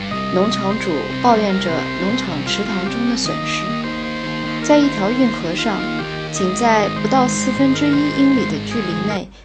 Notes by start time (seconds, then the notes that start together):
Already playing: G2
0.11 C3 G3 C4 D#5
0.51 C3 G3
0.55 C4
0.71 C4 C5
0.76 G3
0.89 C5
1.10 G3 C4
1.30 C3 G3 C4
1.49 A#4
1.69 C3 G3 C5
1.74 C4
2.08 C3 G3 C4
2.28 G3 C4
2.46 F4
2.66 C4 F4
2.70 G3
2.86 C3 G3 G4
2.90 C4
3.25 D#3 A#3 D#5
3.29 D#4
3.66 D#3 A#3 D#4
3.84 D#4 C5
3.88 A#3
4.04 C5
4.23 A#3 D#4
4.43 D#3 A#3 D#4
4.62 A#4
4.82 D#3 A#3 C5
4.87 D#4
5.22 D#3 A#3 D#4
5.40 D#4
5.45 A#3
5.58 F4
5.79 D#4 F4
5.83 A#3
5.99 D#3 A#3 G4
6.04 D#4
6.36 G#2 D#5
6.41 D#3 G#3
6.77 G#2 D#3
6.82 G#3
6.96 G#3 C5
7.01 D#3
7.14 C5
7.35 G#3
7.39 D#3
7.55 G#2 D#3
7.60 G#3
7.75 A#4
7.93 G#2 C5
7.97 D#3 G#3
8.34 G#2 D#3
8.39 G#3
8.54 D#3 G#3
8.71 G#4
8.92 G#3 G#4
8.96 D#3
9.10 G#2 A#4